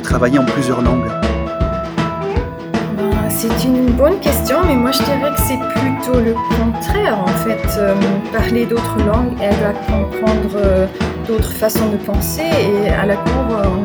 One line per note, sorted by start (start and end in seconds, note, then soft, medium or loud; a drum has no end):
0.03 snare soft
0.08 0.32 E2 medium
0.08 0.32 B2 medium
0.08 0.33 E3 medium
0.08 0.33 G#3 medium
0.08 0.32 B3 loud
0.08 0.30 E4 medium
0.08 kick loud
0.08 snare soft
0.32 0.46 E3 soft
0.32 0.46 G#3 soft
0.32 0.46 B3 medium
0.32 0.47 E4 medium
0.32 0.48 E5 loud
0.32 muted upright bass stroke soft
0.32 snare soft
0.40 snare soft
0.46 0.70 E2 medium
0.46 0.68 F#2 loud
0.46 0.70 B2 medium
0.46 0.70 E3 medium
0.46 0.70 G#3 medium
0.46 0.69 B3 medium
0.46 0.67 E4 medium
0.46 0.71 C#5 loud
0.46 snare loud
0.46 hi-hat pedal medium
0.68 0.83 E3 soft
0.68 0.84 G#3 soft
0.68 0.85 B3 soft
0.68 0.85 E4 soft
0.68 0.85 E5 medium
0.68 muted upright bass stroke soft
0.68 snare soft
0.78 snare soft
0.84 1.07 E2 medium
0.84 1.08 E3 medium
0.84 1.08 G#3 medium
0.84 1.07 B3 medium
0.84 1.06 E4 medium
0.84 1.08 C#5 loud
0.84 kick loud
0.84 snare soft
1.07 1.21 E3 soft
1.07 1.23 G#3 soft
1.07 1.23 B3 soft
1.07 1.23 E4 medium
1.07 1.23 E5 medium
1.07 muted upright bass stroke medium
1.07 snare soft
1.22 1.45 C#2 loud
1.22 1.46 E2 medium
1.22 1.46 B2 medium
1.22 1.46 E3 medium
1.22 1.46 G#3 medium
1.22 1.44 B3 medium
1.22 1.43 E4 medium
1.22 1.46 C#5 medium
1.22 snare loud
1.22 hi-hat pedal medium
1.44 1.60 E3 soft
1.44 1.60 G#3 soft
1.44 1.60 B3 medium
1.44 1.60 E4 medium
1.44 1.83 E5 loud
1.44 snare soft
1.59 1.83 B1 medium
1.59 1.83 E2 medium
1.59 1.83 B2 medium
1.59 1.84 E3 medium
1.59 1.83 G#3 medium
1.59 1.83 B3 medium
1.59 1.81 E4 medium
1.59 kick loud
1.59 snare soft
1.72 snare soft
1.82 1.98 E3 soft
1.82 1.98 G#3 medium
1.82 1.98 B3 soft
1.82 1.98 E4 medium
1.82 muted upright bass stroke medium
1.82 snare soft
1.91 snare soft
1.97 2.20 A1 medium
1.97 2.21 E2 medium
1.97 2.21 B2 medium
1.97 2.22 E3 medium
1.97 2.22 G#3 medium
1.97 2.21 B3 medium
1.97 2.20 E4 loud
1.97 2.19 E4 medium
1.97 snare loud
1.97 hi-hat pedal medium
2.21 2.33 E3 soft
2.21 2.34 G#3 soft
2.21 2.35 B3 soft
2.21 2.36 E4 medium
2.21 2.36 G4 medium
2.21 muted upright bass stroke soft
2.21 snare soft
2.29 snare soft
2.34 2.58 B1 medium
2.34 2.58 E3 medium
2.34 2.59 G#3 medium
2.34 2.58 B3 medium
2.34 2.56 E4 medium
2.34 2.95 B4 loud
2.34 kick loud
2.34 snare soft
2.57 2.73 E3 soft
2.57 2.73 G#3 soft
2.57 2.74 B3 medium
2.57 2.73 E4 medium
2.57 snare soft
2.73 2.95 G#1 medium
2.73 2.96 E2 medium
2.73 2.97 B2 medium
2.73 2.97 E3 medium
2.73 2.96 G#3 medium
2.73 2.95 B3 medium
2.73 2.94 E4 medium
2.73 snare loud
2.73 hi-hat pedal medium
2.96 3.10 E3 soft
2.96 3.10 G#3 medium
2.96 3.12 B3 medium
2.96 3.11 E4 medium
2.96 3.12 G4 medium
2.96 muted upright bass stroke soft
2.96 snare soft
3.10 3.34 A1 medium
3.10 3.34 A2 medium
3.10 3.34 E3 medium
3.10 3.34 A3 medium
3.10 3.34 C#4 medium
3.10 4.22 E4 loud
3.10 3.32 E4 medium
3.10 kick loud
3.10 snare soft
3.34 3.49 A3 soft
3.34 3.50 C#4 medium
3.34 3.49 E4 medium
3.34 muted upright bass stroke medium
3.34 snare soft
3.43 snare soft
3.48 3.71 B1 loud
3.48 3.72 A2 medium
3.48 3.73 E3 medium
3.48 3.73 A3 medium
3.48 3.72 C#4 medium
3.48 3.70 E4 medium
3.48 snare loud
3.48 hi-hat pedal medium
3.72 3.86 A3 soft
3.72 3.88 C#4 medium
3.72 3.87 E4 medium
3.72 muted upright bass stroke medium
3.72 snare soft
3.81 snare soft
3.85 4.09 C#2 medium
3.85 4.09 E3 medium
3.85 4.10 A3 medium
3.85 4.09 C#4 medium
3.85 4.07 E4 medium
3.85 kick loud
3.85 snare soft
4.08 4.23 A3 medium
4.08 4.24 C#4 medium
4.08 4.24 E4 medium
4.08 muted upright bass stroke medium
4.08 snare soft
4.23 4.47 D#2 loud
4.23 4.47 A2 loud
4.23 4.47 E3 medium
4.23 4.48 A3 medium
4.23 4.47 C#4 loud
4.23 4.45 E4 loud
4.23 snare loud
4.23 hi-hat pedal medium
4.46 4.62 A3 soft
4.46 4.62 C#4 soft
4.46 4.62 E4 medium
4.46 4.62 E5 loud
4.46 snare soft
4.61 4.84 E2 medium
4.61 4.85 A2 medium
4.61 4.85 E3 medium
4.61 4.86 A3 medium
4.61 4.85 C#4 medium
4.61 4.83 E4 medium
4.61 4.85 A4 medium
4.61 kick loud
4.61 snare soft
4.84 4.99 A3 soft
4.84 5.00 C#4 medium
4.84 5.00 E4 medium
4.84 5.00 E5 medium
4.84 muted upright bass stroke medium
4.84 snare soft
4.94 snare soft
4.99 5.22 F#2 loud
4.99 5.22 A2 medium
4.99 5.23 E3 medium
4.99 5.23 A3 medium
4.99 5.23 C#4 medium
4.99 5.21 E4 loud
4.99 5.22 A4 loud
4.99 snare loud
4.99 hi-hat pedal medium
5.22 5.38 C#4 soft
5.22 5.37 E4 medium
5.22 5.37 E5 loud
5.22 snare soft
5.31 snare soft
5.37 5.60 G#2 medium
5.37 5.60 E3 medium
5.37 5.61 A3 medium
5.37 5.61 C#4 medium
5.37 5.59 E4 medium
5.37 5.60 A4 loud
5.37 kick loud
5.37 snare soft
5.60 5.75 A3 soft
5.60 5.76 C#4 soft
5.60 5.75 E4 medium
5.60 5.75 E5 loud
5.60 muted upright bass stroke medium
5.60 snare soft
5.75 5.98 A2 medium
5.75 5.97 A2 medium
5.75 5.98 E3 medium
5.75 5.99 A3 medium
5.75 5.98 C#4 loud
5.75 5.96 E4 medium
5.75 5.98 A4 medium
5.75 snare loud
5.75 hi-hat pedal loud
5.97 6.14 C#4 medium
5.97 6.12 E4 loud
5.97 6.13 E4 medium
5.97 snare soft
6.01 6.14 A3 soft
6.13 6.36 E2 medium
6.13 6.35 E2 medium
6.13 6.36 B2 medium
6.13 6.36 E3 medium
6.13 6.36 G#3 medium
6.13 6.35 B3 medium
6.13 6.34 E4 medium
6.13 kick loud
6.13 snare soft
6.26 snare soft
6.35 6.49 E3 soft
6.35 6.49 G#3 soft
6.35 6.50 B3 medium
6.35 6.50 E4 medium
6.35 6.50 B5 loud
6.35 muted upright bass stroke medium
6.35 snare soft
6.44 snare soft
6.49 6.72 C#2 loud
6.49 6.73 E2 medium
6.49 6.73 B2 medium
6.49 6.73 E3 medium
6.49 6.73 G#3 medium
6.49 6.72 B3 loud
6.49 6.71 E4 medium
6.49 snare loud
6.49 hi-hat pedal medium
6.73 6.86 E3 soft
6.73 6.86 G#3 soft
6.73 6.88 B3 medium
6.73 6.88 E4 medium
6.73 6.89 G#5 medium
6.73 muted upright bass stroke medium
6.73 snare soft
6.82 snare soft
6.87 7.10 E3 medium
6.87 7.11 G#3 medium
6.87 7.09 B3 medium
6.87 7.08 E4 medium
6.87 7.11 F#5 loud
6.87 kick loud
6.87 snare soft
7.09 7.25 E3 soft
7.09 7.25 G#3 soft
7.09 7.25 B3 medium
7.09 7.25 E4 medium
7.09 7.26 G#5 loud
7.09 muted upright bass stroke soft
7.09 snare soft
7.25 7.47 C#2 loud
7.25 7.48 E2 medium
7.25 7.48 B2 medium
7.25 7.49 E3 medium
7.25 7.49 G#3 medium
7.25 7.48 B3 medium
7.25 7.47 E4 medium
7.25 7.48 E5 medium
7.25 snare loud
7.25 hi-hat pedal medium
7.48 7.63 E3 soft
7.48 7.63 G#3 soft
7.48 7.64 B3 medium
7.48 7.63 E4 medium
7.48 7.63 C#5 loud
7.48 muted upright bass stroke soft
7.48 snare soft
7.57 snare soft
7.63 7.86 B1 medium
7.63 7.86 E2 medium
7.63 7.86 B2 medium
7.63 7.86 E3 medium
7.63 7.86 G#3 medium
7.63 7.86 B3 medium
7.63 7.84 E4 medium
7.63 7.86 E5 medium
7.63 kick loud
7.63 snare soft
7.76 snare soft
7.85 8.01 E3 soft
7.85 8.01 G#3 soft
7.85 8.01 B3 soft
7.85 8.01 E4 medium
7.85 8.02 B4 medium
7.85 muted upright bass stroke medium
7.85 snare soft
7.94 snare soft
8.01 8.22 G#1 loud
8.01 8.24 E2 medium
8.01 8.24 B2 medium
8.01 8.24 E3 medium
8.01 8.24 G#3 medium
8.01 8.23 B3 medium
8.01 8.22 E4 loud
8.01 8.26 G#4 loud
8.01 snare loud
8.01 hi-hat pedal medium
8.23 8.36 E3 soft
8.23 8.38 G#3 soft
8.23 8.39 B3 medium
8.23 8.38 E4 medium
8.23 8.39 B4 loud
8.23 snare soft
8.32 snare soft
8.37 8.61 G#1 medium
8.37 8.61 E3 medium
8.37 8.61 G#3 medium
8.37 8.59 B3 medium
8.37 8.58 E4 medium
8.37 8.61 F#4 loud
8.37 kick loud
8.37 snare soft
8.59 8.74 E3 soft
8.59 8.75 G#3 soft
8.59 8.75 B3 medium
8.59 8.75 E4 medium
8.59 muted upright bass stroke medium
8.59 snare soft
8.74 8.98 A1 medium
8.74 8.98 E2 medium
8.74 8.98 B2 medium
8.74 8.98 E3 medium
8.74 8.99 G#3 medium
8.74 8.98 B3 medium
8.74 9.12 E4 loud
8.74 8.96 E4 medium
8.74 snare medium
8.74 hi-hat pedal medium
8.98 9.13 E3 medium
8.98 9.14 G#3 soft
8.98 9.13 B3 medium
8.98 9.13 E4 medium
8.98 muted upright bass stroke medium
8.98 floor tom loud
9.13 9.36 B1 medium
9.13 9.36 B2 medium
9.13 9.36 F#3 medium
9.13 9.37 B3 medium
9.13 9.36 D#4 medium
9.13 9.34 F#4 medium
9.13 kick loud
9.13 snare soft
9.35 9.51 B3 soft
9.35 9.51 D#4 soft
9.35 9.51 F#4 medium
9.35 muted upright bass stroke medium
9.35 snare soft
9.40 9.51 G5 medium
9.40 snare soft
9.50 9.72 E2 loud
9.50 9.74 B2 medium
9.50 9.74 F#3 medium
9.50 9.74 B3 medium
9.50 9.73 D#4 medium
9.50 9.70 F#4 medium
9.50 9.63 D5 loud
9.50 snare loud
9.50 hi-hat pedal medium
9.63 9.76 B4 loud
9.72 9.87 B3 soft
9.72 9.88 D#4 soft
9.72 9.88 F#4 medium
9.72 9.88 G5 medium
9.72 muted upright bass stroke medium
9.72 snare soft
9.81 snare soft
9.87 10.10 D#2 medium
9.87 10.10 F#3 medium
9.87 10.11 B3 medium
9.87 10.11 D#4 medium
9.87 10.10 F#4 medium
9.87 10.01 D5 loud
9.87 kick loud
9.87 snare soft
10.01 10.13 B4 medium
10.10 10.26 D#4 medium
10.10 10.26 F#4 medium
10.10 11.23 F#4 loud
10.10 muted upright bass stroke medium
10.10 snare soft
10.15 10.26 B3 soft
10.25 10.47 C#2 loud
10.25 10.49 B2 medium
10.25 10.49 F#3 medium
10.25 10.49 B3 medium
10.25 10.49 D#4 medium
10.25 10.47 F#4 medium
10.25 snare loud
10.25 hi-hat pedal medium
10.48 10.63 D#4 medium
10.48 10.63 F#4 medium
10.48 snare soft
10.52 10.63 B3 soft
10.57 snare soft
10.63 10.85 D#2 medium
10.63 10.86 B2 medium
10.63 10.86 F#3 medium
10.63 10.87 B3 medium
10.63 10.86 D#4 medium
10.63 10.85 F#4 medium
10.63 kick loud
10.63 snare soft
10.75 snare soft
10.86 11.00 B3 medium
10.86 11.01 D#4 medium
10.86 11.01 F#4 medium
10.86 muted upright bass stroke medium
10.86 snare soft
10.93 snare soft
10.99 11.23 E2 medium
10.99 11.23 B2 loud
10.99 11.24 F#3 medium
10.99 11.24 B3 medium
10.99 11.24 D#4 loud
10.99 11.22 F#4 loud
10.99 snare loud
10.99 hi-hat pedal medium
11.23 11.38 B3 soft
11.23 11.39 D#4 medium
11.23 11.39 F#4 medium
11.23 muted upright bass stroke medium
11.23 snare soft
11.31 snare soft
11.38 11.61 F2 medium
11.38 11.61 F#3 medium
11.38 11.62 B3 medium
11.38 11.62 D#4 medium
11.38 11.59 F#4 medium
11.38 kick loud
11.38 snare soft
11.60 11.77 B3 medium
11.60 11.77 D#4 medium
11.60 11.76 F#4 medium
11.60 muted upright bass stroke medium
11.60 snare soft
11.75 11.99 F#2 loud
11.75 11.99 B2 medium
11.75 11.99 F#3 medium
11.75 12.00 B3 medium
11.75 11.99 D#4 medium
11.75 11.97 F#4 loud
11.75 snare loud
11.75 hi-hat pedal medium
11.99 12.14 B3 medium
11.99 12.15 D#4 medium
11.99 12.14 F#4 medium
11.99 muted upright bass stroke medium
11.99 snare soft
12.13 12.36 E2 medium
12.13 12.37 E2 medium
12.13 12.37 B2 medium
12.13 12.37 E3 medium
12.13 12.38 B3 medium
12.13 12.37 E4 loud
12.13 12.36 G#4 loud
12.13 kick loud
12.13 snare soft
12.36 12.51 E3 soft
12.36 12.51 B3 medium
12.36 12.52 E4 medium
12.36 12.52 G#4 medium
12.36 12.52 G5 loud
12.36 muted upright bass stroke medium
12.36 snare soft
12.44 snare soft
12.51 12.74 E2 medium
12.51 12.74 G#2 loud
12.51 12.74 B2 medium
12.51 12.75 E3 loud
12.51 12.74 B3 medium
12.51 12.73 E4 medium
12.51 12.72 G#4 medium
12.51 12.63 D5 loud
12.51 snare loud
12.51 hi-hat pedal medium
12.64 12.76 B4 loud
12.73 12.87 E3 soft
12.73 12.88 B3 medium
12.73 12.89 E4 soft
12.73 12.89 G#4 medium
12.73 12.89 G5 loud
12.73 muted upright bass stroke medium
12.73 snare soft
12.82 snare soft
12.88 13.11 E2 medium
12.88 13.11 E3 medium
12.88 13.12 B3 medium
12.88 13.12 E4 medium
12.88 13.10 G#4 medium
12.88 13.01 D5 loud
12.88 kick loud
12.88 snare soft
13.02 13.14 B4 loud
13.11 13.26 E3 soft
13.11 13.26 B3 medium
13.11 13.27 E4 medium
13.11 13.63 E4 loud
13.11 13.26 G#4 medium
13.11 muted upright bass stroke medium
13.11 snare soft
13.26 13.49 C#2 loud
13.26 13.49 E2 medium
13.26 13.50 B2 medium
13.26 13.50 E3 medium
13.26 13.49 B3 medium
13.26 13.48 E4 medium
13.26 13.47 G#4 medium
13.26 snare loud
13.26 hi-hat pedal medium
13.48 13.63 E3 medium
13.48 13.63 B3 medium
13.48 13.64 E4 medium
13.48 13.63 G#4 medium
13.48 muted upright bass stroke medium
13.48 snare soft
13.57 snare soft
13.63 13.84 B1 loud
13.63 13.84 B2 medium
13.63 13.84 F#3 medium
13.63 13.84 B3 medium
13.63 13.84 D#4 loud
13.63 13.84 F#4 loud
13.63 kick loud
13.63 snare soft